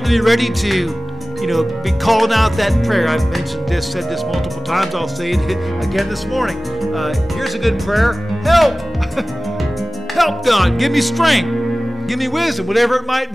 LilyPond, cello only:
\new Staff \with { instrumentName = "Cello" } { \clef bass \time 4/4 \key bes \minor \tempo 4 = 91 bes,8. f,16 r2 r8 f,16 r16 | bes,8. f,16 r2. | f,8. c,16 r2 r8 c,16 r16 | aes,8. ees,16 r2. |
bes,2. r4 | }